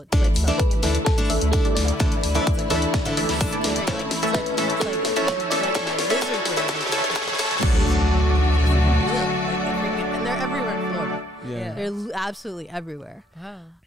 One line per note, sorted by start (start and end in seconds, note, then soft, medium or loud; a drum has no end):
0.12 0.26 D3 medium
0.12 3.84 D3 medium
0.12 0.39 E3 medium
0.12 0.26 A3 medium
0.12 0.39 A3 medium
0.12 0.26 D4 medium
0.12 0.39 D4 medium
0.12 5.71 E4 medium
0.12 0.26 E4 medium
0.12 0.39 A4 medium
0.12 0.26 A4 medium
0.12 0.39 D5 medium
0.12 kick loud
0.12 snare soft
0.12 closed hi-hat medium
0.12 riser medium
0.24 closed hi-hat soft
0.36 0.51 D2 medium
0.36 open hi-hat loud
0.47 0.61 D3 medium
0.47 0.80 E3 medium
0.47 0.80 A3 medium
0.47 0.61 A3 medium
0.47 0.61 D4 medium
0.47 0.80 D4 medium
0.47 0.61 E4 medium
0.47 0.80 A4 medium
0.47 0.61 D5 medium
0.47 0.80 E5 loud
0.47 snare soft
0.47 closed hi-hat soft
0.58 1.07 B4 medium
0.58 kick loud
0.58 closed hi-hat medium
0.71 closed hi-hat soft
0.82 0.98 D2 medium
0.82 0.96 D3 medium
0.82 1.27 E3 medium
0.82 0.96 A3 medium
0.82 1.27 A3 medium
0.82 0.96 D4 medium
0.82 1.27 D4 medium
0.82 0.96 E4 medium
0.82 1.27 A4 medium
0.82 0.97 A4 medium
0.82 1.27 E5 loud
0.82 snare soft
0.82 open hi-hat medium
0.95 closed hi-hat soft
1.05 1.50 A4 medium
1.05 kick loud
1.05 snare medium
1.05 closed hi-hat medium
1.18 1.31 D3 medium
1.18 1.31 A3 medium
1.18 1.31 D4 medium
1.18 1.32 E4 medium
1.18 1.32 A4 medium
1.18 closed hi-hat soft
1.30 1.37 A1 loud
1.30 1.62 E3 medium
1.30 1.62 A3 medium
1.30 1.62 D4 medium
1.30 1.62 A4 medium
1.30 1.62 E5 medium
1.30 open hi-hat loud
1.41 1.56 D2 loud
1.41 closed hi-hat soft
1.52 1.66 D3 medium
1.52 1.66 A3 medium
1.52 1.67 D4 medium
1.52 1.67 E4 medium
1.52 1.77 A4 medium
1.52 1.67 A4 loud
1.52 kick loud
1.52 closed hi-hat medium
1.65 1.92 E3 medium
1.65 1.92 A3 medium
1.65 1.92 D4 medium
1.65 1.92 A4 medium
1.65 1.92 D5 medium
1.65 closed hi-hat soft
1.75 1.91 D2 medium
1.75 3.13 D5 medium
1.75 snare medium
1.75 open hi-hat medium
1.88 closed hi-hat soft
2.00 2.13 D3 medium
2.00 2.27 E3 medium
2.00 3.86 G3 medium
2.00 2.13 A3 medium
2.00 2.27 A3 medium
2.00 2.13 D4 medium
2.00 2.27 D4 medium
2.00 2.14 E4 medium
2.00 2.27 A4 medium
2.00 2.14 A4 loud
2.00 2.27 D5 medium
2.00 kick loud
2.00 snare medium
2.00 closed hi-hat medium
2.12 closed hi-hat soft
2.23 2.38 D2 medium
2.23 open hi-hat loud
2.34 2.48 D3 medium
2.34 2.68 E3 medium
2.34 2.68 A3 medium
2.34 2.48 A3 medium
2.34 2.49 D4 medium
2.34 2.68 D4 medium
2.34 2.49 E4 medium
2.34 2.68 A4 medium
2.34 2.49 D5 medium
2.34 2.68 E5 loud
2.34 closed hi-hat soft
2.47 kick loud
2.47 closed hi-hat medium
2.59 closed hi-hat soft
2.70 2.85 D2 medium
2.70 2.83 D3 medium
2.70 3.15 E3 loud
2.70 2.84 A3 medium
2.70 3.15 A3 medium
2.70 2.84 D4 medium
2.70 3.15 D4 medium
2.70 2.84 E4 medium
2.70 3.15 A4 medium
2.70 2.84 A4 medium
2.70 3.15 E5 loud
2.70 snare medium
2.70 open hi-hat medium
2.82 closed hi-hat soft
2.94 kick loud
2.94 snare medium
2.94 closed hi-hat medium
3.05 3.19 D3 medium
3.05 3.19 A3 medium
3.05 3.19 D4 medium
3.05 3.19 E4 medium
3.05 3.19 A4 medium
3.05 closed hi-hat soft
3.17 3.25 A1 loud
3.17 3.50 E3 medium
3.17 3.50 A3 medium
3.17 3.50 D4 medium
3.17 3.50 A4 medium
3.17 3.50 E5 medium
3.17 open hi-hat loud
3.29 3.44 D2 loud
3.29 snare medium
3.29 closed hi-hat soft
3.40 3.54 D3 medium
3.40 3.54 A3 medium
3.40 3.54 D4 medium
3.40 3.54 E4 medium
3.40 3.54 A4 loud
3.40 kick loud
3.40 closed hi-hat medium
3.52 3.79 E3 medium
3.52 3.79 A3 medium
3.52 3.79 D4 medium
3.52 3.79 A4 medium
3.52 3.79 D5 medium
3.52 closed hi-hat soft
3.64 3.79 D2 medium
3.64 snare medium
3.64 open hi-hat loud
3.76 closed hi-hat soft
3.87 4.01 A2 medium
3.87 4.14 E3 medium
3.87 4.01 A3 medium
3.87 4.14 A3 medium
3.87 5.73 A3 medium
3.87 4.01 C#4 medium
3.87 4.14 C#4 medium
3.87 4.01 E4 medium
3.87 4.14 A4 medium
3.87 4.01 A4 medium
3.87 4.14 C#5 medium
3.87 5.73 C#5 medium
3.87 kick loud
3.87 snare medium
3.87 closed hi-hat medium
3.99 closed hi-hat soft
4.11 4.26 A1 medium
4.11 snare medium
4.11 open hi-hat loud
4.22 4.36 A2 medium
4.22 4.55 E3 medium
4.22 4.55 A3 medium
4.22 4.36 A3 medium
4.22 4.36 C#4 medium
4.22 4.55 C#4 medium
4.22 4.36 E4 medium
4.22 4.55 A4 medium
4.22 4.36 C#5 medium
4.22 4.55 E5 medium
4.22 closed hi-hat soft
4.33 4.82 B4 medium
4.33 kick loud
4.33 snare medium
4.33 closed hi-hat medium
4.46 closed hi-hat soft
4.57 4.73 A1 medium
4.57 4.71 A2 medium
4.57 4.79 E3 medium
4.57 4.79 A3 medium
4.57 4.71 A3 soft
4.57 4.71 C#4 medium
4.57 4.79 C#4 medium
4.57 4.72 E4 medium
4.57 4.79 A4 medium
4.57 4.72 A4 medium
4.57 4.79 E5 loud
4.57 snare medium
4.57 open hi-hat medium
4.70 closed hi-hat soft
4.80 4.95 A2 medium
4.80 5.08 E3 medium
4.80 5.08 A3 medium
4.80 4.95 A3 medium
4.80 5.08 C#4 medium
4.80 4.95 C#4 medium
4.80 4.95 E4 medium
4.80 5.29 A4 medium
4.80 4.95 A4 medium
4.80 5.08 C#5 medium
4.80 kick loud
4.80 snare medium
4.80 closed hi-hat medium
4.93 closed hi-hat soft
5.05 5.12 E2 loud
5.05 snare medium
5.05 open hi-hat loud
5.16 5.31 A1 loud
5.16 5.30 A2 medium
5.16 5.49 E3 medium
5.16 5.49 A3 medium
5.16 5.30 A3 medium
5.16 5.30 C#4 medium
5.16 5.49 C#4 medium
5.16 5.30 E4 medium
5.16 5.49 A4 medium
5.16 5.30 C#5 medium
5.16 5.49 E5 loud
5.16 closed hi-hat soft
5.27 5.52 C#5 loud
5.27 kick loud
5.27 snare medium
5.27 closed hi-hat medium
5.40 closed hi-hat soft
5.50 5.66 A1 medium
5.50 5.65 A2 medium
5.50 5.73 E3 loud
5.50 5.73 A3 medium
5.50 5.65 A3 medium
5.50 5.65 C#4 medium
5.50 5.73 C#4 medium
5.50 5.65 E4 medium
5.50 5.73 A4 medium
5.50 5.65 A4 medium
5.50 6.88 D5 loud
5.50 5.73 E5 loud
5.50 snare medium
5.50 open hi-hat loud
5.63 closed hi-hat soft
5.74 5.88 A2 medium
5.74 6.02 E3 medium
5.74 7.61 G3 medium
5.74 6.02 A3 medium
5.74 5.88 A3 medium
5.74 5.89 C#4 medium
5.74 6.02 C#4 medium
5.74 7.61 D4 medium
5.74 5.89 E4 medium
5.74 6.02 A4 medium
5.74 5.89 A4 loud
5.74 7.61 B4 medium
5.74 6.02 C#5 medium
5.74 kick loud
5.74 snare medium
5.74 closed hi-hat medium
5.87 snare medium
5.87 closed hi-hat soft
5.98 6.13 G1 medium
5.98 snare medium
5.98 open hi-hat loud
6.10 6.20 A2 medium
6.10 6.20 E3 medium
6.10 6.20 A3 medium
6.10 6.20 C#4 medium
6.10 6.20 E4 medium
6.10 6.20 A4 medium
6.10 6.20 C#5 medium
6.10 6.20 E5 loud
6.10 snare medium
6.10 closed hi-hat soft
6.21 6.35 A2 loud
6.21 6.49 E3 medium
6.21 6.49 A3 medium
6.21 6.35 A3 medium
6.21 6.35 C#4 medium
6.21 6.36 E4 medium
6.21 6.49 A4 medium
6.21 6.36 A4 loud
6.21 kick loud
6.21 snare loud
6.21 closed hi-hat medium
6.34 snare medium
6.34 closed hi-hat soft
6.45 6.60 G1 medium
6.45 snare medium
6.45 open hi-hat loud
6.56 6.67 A2 medium
6.56 6.67 E3 loud
6.56 6.67 A3 medium
6.56 6.67 C#4 medium
6.56 6.67 E4 medium
6.56 6.67 A4 medium
6.56 6.67 C#5 medium
6.56 6.67 E5 loud
6.56 snare medium
6.56 closed hi-hat soft
6.68 6.82 A2 medium
6.68 6.90 E3 medium
6.68 6.82 A3 medium
6.68 6.90 A3 medium
6.68 6.82 C#4 medium
6.68 6.90 C#4 medium
6.68 6.82 E4 medium
6.68 6.90 A4 medium
6.68 6.82 A4 loud
6.68 6.90 C#5 medium
6.68 kick loud
6.68 snare loud
6.68 closed hi-hat medium
6.75 snare medium
6.81 snare medium
6.81 closed hi-hat soft
6.86 snare medium
6.92 7.00 G1 medium
6.92 7.05 A2 medium
6.92 7.14 E3 medium
6.92 7.14 A3 medium
6.92 7.06 A3 medium
6.92 7.06 C#4 medium
6.92 7.14 C#4 medium
6.92 7.06 E4 medium
6.92 7.14 A4 medium
6.92 7.06 A4 loud
6.92 7.14 C#5 medium
6.92 snare loud
6.92 open hi-hat loud
6.98 snare medium
7.04 7.19 G2 loud
7.04 snare medium
7.04 closed hi-hat soft
7.10 snare medium
7.15 7.29 A2 medium
7.15 7.37 E3 medium
7.15 7.37 A3 medium
7.15 7.29 A3 medium
7.15 7.29 C#4 medium
7.15 7.37 C#4 medium
7.15 7.29 E4 medium
7.15 7.37 A4 medium
7.15 7.29 A4 loud
7.15 7.37 C#5 medium
7.15 kick loud
7.15 snare loud
7.15 closed hi-hat medium
7.22 snare medium
7.28 snare medium
7.28 closed hi-hat soft
7.33 snare medium
7.38 7.54 G1 medium
7.38 7.52 A2 medium
7.38 7.61 E3 medium
7.38 7.61 A3 medium
7.38 7.52 A3 medium
7.38 7.53 C#4 medium
7.38 7.61 C#4 medium
7.38 7.53 E4 medium
7.38 7.61 A4 medium
7.38 7.53 A4 loud
7.38 7.61 C#5 medium
7.38 snare loud
7.38 open hi-hat loud
7.45 snare loud
7.51 snare loud
7.51 closed hi-hat soft
7.57 snare loud
7.61 8.99 D2 loud
7.61 11.15 D3 medium
7.61 11.14 F#3 medium
7.61 11.15 F#3 medium
7.61 11.15 A3 medium
7.61 11.15 D4 medium
7.61 11.16 D4 medium
7.61 11.15 F#4 medium
7.61 11.17 F#4 medium
7.61 11.15 A4 medium
7.61 11.15 D5 medium
7.61 kick loud
7.61 crash medium
7.61 impact medium